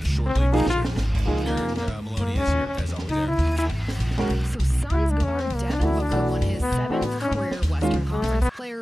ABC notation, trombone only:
X:1
M:4/4
L:1/8
Q:"Swing" 1/4=198
K:C#mix
V:1 name="Trombone"
z ^B, C D E z3 | G, A,2 A, z2 A, C- | C C z2 D =E2 E | z8 |
=E =D C ^B, A, D E D- | =D z2 B,2 ^B, =B, C | C z4 =A,2 B, |]